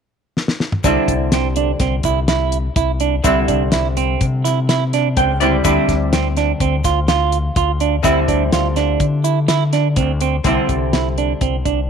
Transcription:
0.37 snare medium
0.48 snare medium
0.60 snare medium
0.72 mid tom medium
0.84 0.95 C2 medium
0.84 3.21 D3 medium
0.84 3.21 G3 medium
0.84 3.21 C4 medium
0.84 1.13 D4 medium
0.84 3.21 E4 medium
0.84 kick loud
0.84 closed hi-hat medium
0.84 shaker medium
1.08 1.70 C2 medium
1.08 kick medium
1.08 closed hi-hat medium
1.08 shaker soft
1.32 1.47 C4 medium
1.32 snare loud
1.32 closed hi-hat medium
1.56 1.71 D4 medium
1.56 closed hi-hat medium
1.80 2.01 C2 medium
1.80 1.95 C4 medium
1.80 kick medium
1.80 snare soft
1.80 closed hi-hat medium
2.03 2.65 C2 medium
2.03 2.19 E4 medium
2.03 kick medium
2.03 closed hi-hat medium
2.03 shaker soft
2.28 2.57 E4 medium
2.28 snare medium
2.28 closed hi-hat medium
2.28 shaker soft
2.52 closed hi-hat medium
2.76 3.17 C2 medium
2.76 2.91 E4 medium
2.76 kick loud
2.76 closed hi-hat medium
2.76 shaker soft
3.00 3.15 D4 medium
3.00 closed hi-hat medium
3.00 shaker soft
3.24 3.45 C2 medium
3.24 5.36 D3 medium
3.24 5.37 G3 medium
3.24 5.37 C4 medium
3.24 3.39 E4 medium
3.24 5.37 E4 medium
3.24 kick loud
3.24 closed hi-hat medium
3.24 shaker medium
3.48 3.69 C2 medium
3.48 3.62 D4 medium
3.48 kick medium
3.48 closed hi-hat medium
3.48 shaker soft
3.72 4.14 C2 medium
3.72 3.87 E4 medium
3.72 snare loud
3.72 closed hi-hat medium
3.97 4.25 C4 medium
3.97 closed hi-hat medium
4.21 5.18 C3 medium
4.21 kick medium
4.21 closed hi-hat medium
4.45 4.59 E4 medium
4.45 snare soft
4.45 closed hi-hat medium
4.45 shaker soft
4.69 4.83 E4 medium
4.69 snare medium
4.69 closed hi-hat medium
4.69 shaker soft
4.93 5.08 D4 medium
4.93 snare soft
4.93 closed hi-hat medium
5.17 5.58 C#2 loud
5.17 5.31 C4 medium
5.17 5.39 G5 medium
5.17 kick loud
5.17 closed hi-hat medium
5.17 shaker soft
5.40 5.63 D3 soft
5.40 5.63 G3 soft
5.40 5.63 C4 soft
5.40 5.56 C4 medium
5.40 5.64 E4 medium
5.40 5.63 D5 medium
5.40 closed hi-hat medium
5.40 shaker soft
5.64 5.75 D2 medium
5.64 8.00 D3 medium
5.64 8.01 G3 medium
5.64 8.01 C4 medium
5.64 5.93 D4 medium
5.64 8.01 E4 medium
5.64 kick loud
5.64 closed hi-hat medium
5.64 shaker medium
5.89 6.50 D2 medium
5.89 kick medium
5.89 snare soft
5.89 closed hi-hat medium
5.89 shaker soft
6.13 6.27 C4 medium
6.13 snare loud
6.13 closed hi-hat medium
6.37 6.51 D4 medium
6.37 snare soft
6.37 closed hi-hat medium
6.60 6.81 D2 medium
6.60 6.75 C4 medium
6.60 kick medium
6.60 closed hi-hat medium
6.84 7.46 D2 medium
6.84 6.99 F4 medium
6.84 kick medium
6.84 snare soft
6.84 closed hi-hat medium
6.84 shaker soft
7.08 7.37 F4 medium
7.08 snare loud
7.08 closed hi-hat medium
7.08 shaker soft
7.32 closed hi-hat medium
7.56 7.97 D2 loud
7.56 7.71 F4 medium
7.56 kick loud
7.56 closed hi-hat medium
7.56 shaker soft
7.80 7.95 D4 medium
7.80 closed hi-hat medium
7.80 shaker soft
8.03 8.25 D2 medium
8.03 10.40 D3 medium
8.03 10.40 G3 medium
8.03 10.40 C4 medium
8.03 10.41 E4 medium
8.03 8.19 E4 medium
8.03 kick loud
8.03 closed hi-hat medium
8.03 shaker medium
8.28 8.49 D2 medium
8.28 8.43 D4 medium
8.28 kick medium
8.28 closed hi-hat medium
8.28 shaker soft
8.52 8.93 D2 loud
8.52 8.67 F4 medium
8.52 snare loud
8.52 closed hi-hat medium
8.52 shaker soft
8.76 9.05 D4 medium
8.76 snare soft
8.76 closed hi-hat medium
8.76 shaker soft
9.00 9.98 D3 medium
9.00 kick medium
9.00 closed hi-hat medium
9.24 9.39 E4 medium
9.24 closed hi-hat medium
9.24 shaker soft
9.48 9.63 E4 medium
9.48 snare loud
9.48 closed hi-hat medium
9.48 shaker soft
9.73 9.87 D4 medium
9.73 snare soft
9.73 closed hi-hat medium
9.96 10.38 D2 medium
9.96 10.11 C4 medium
9.96 kick loud
9.96 closed hi-hat medium
10.21 10.36 C4 medium
10.21 closed hi-hat medium
10.21 shaker soft
10.44 10.55 C2 medium
10.44 11.89 D3 medium
10.44 11.89 G3 medium
10.44 11.89 C4 medium
10.44 10.74 C4 medium
10.44 11.89 E4 medium
10.44 kick medium
10.44 closed hi-hat medium
10.69 11.31 C2 medium
10.69 kick medium
10.69 closed hi-hat medium
10.93 11.07 E4 medium
10.93 snare loud
10.93 closed hi-hat medium
11.18 11.32 D4 medium
11.18 closed hi-hat soft
11.41 11.62 C2 medium
11.41 11.55 C4 medium
11.41 kick medium
11.41 closed hi-hat medium
11.65 11.89 C2 medium
11.65 11.80 D4 medium
11.65 kick medium
11.65 closed hi-hat medium

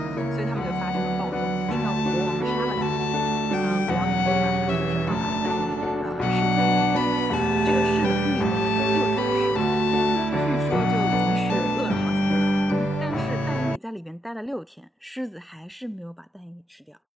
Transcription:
0.00 0.59 C#2 medium
0.00 0.59 C#3 medium
0.00 0.20 D#3 medium
0.00 0.12 A#3 medium
0.00 0.53 A#3 medium
0.00 0.12 E4 soft
0.00 0.13 A#4 medium
0.00 0.19 D#5 medium
0.16 0.60 C#3 medium
0.16 0.53 A#3 soft
0.16 0.53 E4 soft
0.16 0.53 A#4 soft
0.16 0.57 C#5 medium
0.57 0.93 D2 medium
0.57 0.93 D3 medium
0.57 1.32 F#3 medium
0.57 1.65 B3 medium
0.57 1.31 F#5 medium
0.94 1.28 D4 medium
0.94 1.28 F#4 soft
0.94 1.28 B4 medium
1.32 1.71 F#3 medium
1.32 1.65 D4 medium
1.32 1.65 F#4 soft
1.32 1.65 B4 medium
1.32 1.72 F#5 medium
1.68 2.04 D2 medium
1.68 2.04 D3 medium
1.68 2.43 A3 medium
1.68 3.85 F#4 medium
1.68 2.43 A5 loud
2.05 2.38 D4 medium
2.05 2.38 F#4 medium
2.05 2.38 A4 medium
2.40 2.77 B3 medium
2.40 2.74 D4 medium
2.40 2.74 F#4 medium
2.40 2.74 A4 medium
2.45 2.83 B5 medium
2.77 3.13 D2 medium
2.77 3.13 D3 medium
2.77 3.53 A3 medium
2.77 3.55 A5 loud
3.14 3.47 D4 medium
3.14 3.47 F#4 medium
3.14 3.48 A4 medium
3.51 3.89 G3 medium
3.51 3.85 D4 medium
3.51 3.85 F#4 medium
3.51 3.85 A4 medium
3.51 3.91 G5 loud
3.88 4.26 E1 medium
3.88 4.26 E2 medium
3.88 4.71 F#3 medium
3.88 5.04 C#4 medium
3.88 4.70 F#5 loud
4.26 4.63 C#4 medium
4.26 4.63 G4 medium
4.26 4.64 C#5 medium
4.67 5.11 E3 medium
4.67 5.03 C#4 medium
4.67 5.04 G4 medium
4.67 5.04 C#5 medium
4.67 5.09 E5 loud
5.07 5.44 F#1 medium
5.07 5.45 F#2 medium
5.07 5.84 A3 medium
5.07 6.17 D4 medium
5.07 5.83 A5 loud
5.45 5.79 D4 medium
5.45 5.79 F#4 medium
5.45 5.79 A4 medium
5.82 6.16 D4 medium
5.82 6.16 F#4 medium
5.82 6.16 A4 medium
6.19 6.56 B1 medium
6.19 6.57 B2 medium
6.19 6.98 F#3 loud
6.19 7.28 D4 medium
6.19 6.98 F#5 loud
6.57 6.91 D4 medium
6.57 6.92 F#4 medium
6.57 6.92 B4 medium
6.94 7.32 B3 medium
6.94 7.28 D4 medium
6.94 7.28 F#4 medium
6.94 7.28 B4 medium
6.94 7.35 B5 loud
7.30 7.66 E1 medium
7.30 7.65 E2 medium
7.30 8.05 A3 loud
7.30 8.39 G4 medium
7.30 8.06 A5 loud
7.66 7.99 D4 medium
7.66 8.00 G4 medium
7.66 8.00 B4 medium
8.03 8.39 G3 medium
8.03 8.37 D4 medium
8.03 8.37 G4 medium
8.03 8.37 B4 medium
8.03 8.44 G5 loud
8.40 8.78 A1 medium
8.40 8.77 A2 medium
8.40 9.18 A3 loud
8.40 9.59 G4 medium
8.40 9.19 A5 loud
8.78 9.13 C#4 medium
8.78 9.14 G4 medium
8.78 9.14 A4 medium
9.17 9.55 B3 medium
9.17 9.51 C#4 medium
9.17 9.52 G4 medium
9.17 9.52 A4 medium
9.17 9.57 B5 loud
9.56 9.93 D2 medium
9.56 9.93 D3 medium
9.56 10.36 A3 loud
9.56 10.17 F#4 medium
9.56 10.32 A5 loud
9.93 10.28 D4 medium
9.93 10.28 F#4 medium
9.93 10.28 A4 medium
10.16 10.73 E4 medium
10.32 10.74 D3 medium
10.32 10.68 D4 medium
10.32 10.68 F#4 medium
10.32 10.68 A4 medium
10.32 10.73 D5 medium
10.71 11.10 B1 medium
10.71 11.11 B2 medium
10.71 11.54 F#3 medium
10.71 11.89 D4 medium
10.71 11.51 F#5 loud
11.12 11.47 D4 medium
11.12 11.47 A4 medium
11.12 11.47 B4 medium
11.50 11.92 A3 medium
11.50 11.86 D4 soft
11.50 11.86 A4 medium
11.50 11.87 B4 medium
11.50 11.92 A5 loud
11.90 12.28 G1 medium
11.90 12.28 G2 medium
11.90 12.73 G3 medium
11.90 13.11 D4 medium
11.90 12.71 G5 loud
12.30 12.67 D4 soft
12.30 12.67 G4 medium
12.30 12.67 B4 medium
12.69 13.13 D3 medium
12.69 13.08 D4 medium
12.69 13.08 G4 medium
12.69 13.09 B4 medium
12.69 13.12 D5 medium
13.11 13.53 A1 medium
13.11 13.53 A2 medium
13.11 13.76 C#3 medium
13.11 13.76 E4 medium
13.11 13.76 C#5 medium
13.55 13.76 A3 medium
13.55 13.76 E4 medium
13.55 13.76 A4 medium

